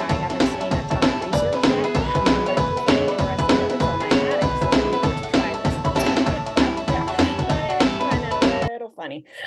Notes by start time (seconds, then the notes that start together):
0.00 C#4
0.09 A1 A2 C#5 E5 A5, kick, ride
0.29 C#5 E5 A5, muted upright bass stroke, snare, ride
0.40 A1 E3 G3 C#4 E4 C#5 E5 A5, snare, ride
0.60 C#4 E4 C#5 E5 A5, muted upright bass stroke, ride
0.70 A1 E2 C#5 E5 A5, kick, ride
0.90 C#5 E5 A5, muted upright bass stroke, kick, ride
1.01 A1 E3 G3 C#4 E4 C#5 E5 A5, snare, ride
1.21 C#4 E4 C#5 E5 A5, muted upright bass stroke, ride
1.32 E1 E2 B4 D5 E5 G#5, kick, ride
1.53 B4 E5 G#5, muted upright bass stroke, snare, ride
1.63 G#1 D3 G#3 B3 E4 B4 E5 G#5, snare, ride
1.83 B3 E4 G#4 B4 E5 B5, ride
1.95 B1 B2 B4 E5 G#5, kick, snare, ride
2.14 B4 E5 G#5, kick, ride
2.25 B1 D3 G#3 B3 E4 B4 E5 G#5, snare, ride
2.45 B3 E4 B4 C#5 E5 G#5, ride
2.56 E1 E2 B4 E5 G#5, kick, snare, ride
2.76 B4 E5 F#5, muted upright bass stroke, ride
2.86 E1 D3 G#3 B3 E4 B4 C#5 E5 G#5, snare, ride
3.07 B3 E4 B4 D5 E5 B5, ride
3.18 E1 B2 B4 E5 G#5, kick, snare, ride
3.38 B4 E5 G#5, kick, ride
3.49 E1 D3 G#3 B3 E4 B4 E5 G#5, snare, ride
3.60 E5
3.68 B3 E4 B4 E5 G#5, snare, ride
3.80 E1 B4 E5 G#5, kick, ride
4.00 G#4 B4 E5 G#5, muted upright bass stroke, ride
4.09 G#1 D3 G#3 B3 E4 B4 C#5 E5 F#5, snare, ride
4.30 B3 E4 B4 D5 E5 G#5, muted upright bass stroke, ride
4.41 B1 B2 B4 E5 G#5, kick, snare, ride
4.61 B4 E5 G#5, muted upright bass stroke, kick, ride
4.71 B1 D3 G#3 B3 E4 B4 E5 G#5, snare, ride
4.91 B3 E4 B4 E5 F#5, muted upright bass stroke, snare, ride
5.02 A1 A2 A4 C#5 E5 A5, kick, snare, ride
5.22 C#5 E5 F#5, muted upright bass stroke, ride
5.33 A1 E3 G3 C#4 E4 C#5 E5 A5, snare, ride
5.53 C#4 E4 C#5 E5 A5, muted upright bass stroke, ride
5.65 A1 E2 C#5 E5 A5, kick, snare, ride
5.84 C#5 E5 B5, muted upright bass stroke, kick, ride
5.95 A1 E3 G3 C#4 E4 C#5 E5 A5, snare, ride
6.06 snare
6.15 C#4 E4 C#5 E5 A5, muted upright bass stroke, snare, ride
6.25 A1 A2 C#5 E5 A5, kick, ride
6.46 C#5 E5 A5, muted upright bass stroke, ride
6.56 C#2 E3 G3 C#4 E4 E5 A5, snare, ride
6.76 C#4 E4 C#5 E5 A5, muted upright bass stroke, ride
6.87 E2 E4 C#5 E5 A5, kick, ride
7.07 F#4 C#5 E5 A5, muted upright bass stroke, ride
7.18 E2 E3 G3 C#4 E4 C#5 E5 A5, snare, ride
7.38 C#4 E4 F#4 C#5 E5 A5, muted upright bass stroke, kick, ride
7.49 A1 A2 A4 C#5 E5 A5, kick, ride
7.68 F#4 C#5 E5 A5, muted upright bass stroke, ride
7.79 A1 E3 G3 C#4 E4 A4 C#5 E5 A5, snare, ride
7.99 C#4 E4 B4 C#5 E5 A5, muted upright bass stroke, snare, ride
8.10 A1 E2 A4 C#5 E5 A5, kick, ride
8.30 B4 C#5 E5 A5, muted upright bass stroke, ride
8.41 A1 E3 G3 C#4 E4 C#5 E5 A5, snare, ride
8.61 C#4 E4 A4 C#5 E5 F#5, kick, ride